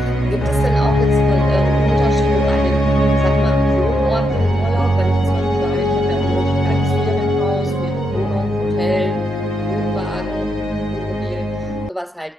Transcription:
Already playing: grand piano B1 F#2 B3 C#4, double bass section B1, cello section B2, harp B2 F#3 B3 C#4 D#4, viola section B3, violin section C#5 D#5, clarinet D#5, cor anglais F#5
0.40 grand piano C#2, double bass section C#2, harp C#3, cello section C#3, viola section G#3, french horn section G#4, violin section C#5 D#5, clarinet D#5, cor anglais G#5, flute section G#5
0.89 grand piano G#2, harp C#4
1.38 grand piano C#4, harp G#4, french horn section C5, flute section C6
1.61 french horn section A#4, flute section A#5
1.88 grand piano G#2, harp D#4, french horn section G#4, flute section G#5
2.38 grand piano C#2, harp G#3, french horn section C#5, clarinet D#5, cor anglais G#5, flute section C#6
2.86 grand piano G#3, harp C#4
3.34 grand piano C#4, harp G#4
3.82 grand piano G#2, harp D#4, french horn section C5, flute section C6
4.29 double bass section F#1, harp F#2, grand piano F#2, cello section F#2, viola section G#3, french horn section A#4, clarinet C#5, violin section C#5 F#5, cor anglais G#5, flute section A#5
4.78 grand piano C#3, harp G#3
5.24 grand piano C#4, harp F#4, french horn section G#4, clarinet C#5, flute section G#5, cor anglais G#5
5.74 grand piano C#3, harp C#4
6.20 grand piano F#2, harp C#3, french horn section A#4, clarinet C#5, cor anglais G#5, flute section A#5
6.69 grand piano G#3, harp G#3, french horn section G#4, flute section G#5
7.17 grand piano C#4, harp F#4
7.65 grand piano C#3, harp C#4, french horn section C5, flute section C6
7.90 french horn section A#4, flute section A#5
8.14 double bass section G#1, grand piano G#2, cello section G#2, harp G#2, viola section G#3, french horn section G#4, clarinet C5, violin section C5 D#5, cor anglais G#5, flute section G#5
8.64 grand piano D#3, harp G#3
9.13 grand piano C4, harp D#4, french horn section F4, flute section F5
9.62 grand piano D#3, harp C4
10.10 grand piano G#2, harp D#3, french horn section D#4, clarinet C5, flute section D#5, cor anglais G#5
10.61 grand piano G#3, harp G#3
11.11 grand piano C4, harp D#4
11.62 grand piano D#3, harp C4, french horn section C#4, flute section C#5

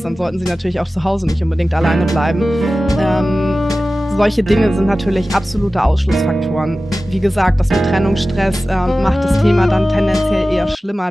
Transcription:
Already playing: upright bass F1, hollow-body jazz guitar F3 D4, tenor saxophone A#3
0.46 snare, hi-hat pedal
1.27 upright bass D#2, brush sweep, snare
1.81 hollow-body jazz guitar D#3 G3 A#3
1.86 hollow-body jazz guitar D4
2.08 snare, hi-hat pedal
2.40 tenor saxophone A#3
2.61 hollow-body jazz guitar G3 A#3 D4
2.67 tenor saxophone C#4
2.88 upright bass A#1, brush sweep, snare
2.96 tenor saxophone D#4
3.20 tenor saxophone D4
3.70 snare, hi-hat pedal
4.46 hollow-body jazz guitar F3
4.50 upright bass G1, hollow-body jazz guitar A#3, brush sweep, snare
4.57 hollow-body jazz guitar C#4
5.30 snare, hi-hat pedal
5.57 upright bass A#1
5.84 upright bass C#2
6.09 upright bass F#1, hollow-body jazz guitar E3 A#3, brush sweep, snare
6.13 hollow-body jazz guitar D#4
6.92 snare, hi-hat pedal
7.47 upright bass F#1
7.70 upright bass F1, hollow-body jazz guitar F3 A#3 D#4 G#4, brush sweep, snare
8.53 snare, hi-hat pedal
8.87 tenor saxophone C4
9.08 upright bass D#2
9.14 tenor saxophone C#4
9.31 upright bass G#1, brush sweep, snare
9.42 tenor saxophone F4
9.69 tenor saxophone D#4
10.14 snare, hi-hat pedal
10.68 muted upright bass stroke

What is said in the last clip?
Dann sollten sie natürlich auch zu Hause nicht unbedingt alleine bleiben. Ähm, solche Dinge sind natürlich absolute Ausschlussfaktoren wie gesagt, das mit Trennungsstress äh, macht das Thema dann tendenziell eher schlimmer.